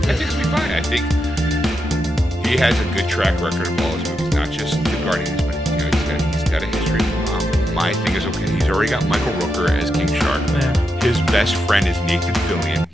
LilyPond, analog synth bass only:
\new Staff \with { instrumentName = "Analog synth bass" } { \clef bass \time 4/4 \key d \minor \tempo 4 = 112 d,16 d,16 d,16 d,16 c,16 d,16 d,16 d,16 d,16 d,16 d,16 d,16 d,16 d,16 d,16 d,16 | f,16 f,16 f,16 f,16 c,16 f,16 f,16 f,16 f,16 f,16 f,16 f,16 f,16 f,16 f,16 f,16 | d,16 d,16 d,16 d,16 c,16 d,16 d,16 d,16 d,16 d,16 d,16 d,16 d,16 d,16 d,16 d,16 | a,,16 a,,16 a,,16 a,,16 g,,16 a,,16 a,,16 a,,16 a,,16 a,,16 a,16 a,16 a,,16 e,16 a,,16 a,,16 |
d,16 d,16 d,16 d,16 c,16 d,16 d,16 d,16 d,16 d,16 d,16 d,16 d,16 d,16 d,16 d,16 | f,16 f,16 f,16 f,16 c,16 f,16 f,16 f,16 f,16 f,16 f,16 f,16 f,16 f,16 f,16 f,16 | }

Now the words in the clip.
Too? I think he'll be fine. I think he has a good track record of all his movies, not just the Guardians, but you know he's got he's got a history. Um, my thing is okay. He's already got Michael Rooker as King Shark. Yeah. His best friend is Nathan Fillion.